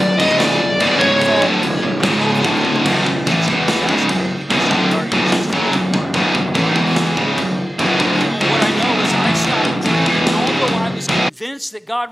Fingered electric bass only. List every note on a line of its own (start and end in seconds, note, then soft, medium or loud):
0.00 0.18 B0 medium
0.20 0.58 C#1 medium
0.60 0.79 B0 medium
0.81 1.00 B0 medium
1.01 1.39 C#1 loud
1.42 1.61 D1 loud
1.63 1.82 B0 medium
1.83 2.02 B0 medium
2.03 2.41 C#1 medium
2.45 2.83 D1 medium
2.86 3.05 B0 medium
3.06 3.25 B0 medium
3.27 3.46 A1 medium
3.48 3.86 E1 medium
3.89 4.08 C#1 medium
4.09 4.28 B0 medium
4.51 4.69 B0 medium
4.71 4.90 D1 loud
5.12 5.31 B0 medium
5.32 5.51 B0 medium
5.53 5.72 F#1 medium
5.73 5.92 B0 medium
5.94 6.13 B0 medium
6.14 6.33 B0 medium
6.35 6.54 B0 medium
6.55 6.75 A1 medium
6.76 7.14 E1 loud
7.17 7.36 C#1 loud
7.38 7.57 B0 medium
7.79 7.98 B0 medium
8.00 8.19 D1 medium
8.41 8.80 C#1 medium
8.83 9.02 B0 medium
9.03 9.22 F#1 medium
9.24 9.43 A1 medium
9.45 9.64 B0 medium
9.65 9.84 B0 medium
9.86 10.05 A1 medium
10.06 10.44 E1 loud
10.47 10.66 C#1 medium
10.68 10.87 B0 medium
11.09 11.28 B0 medium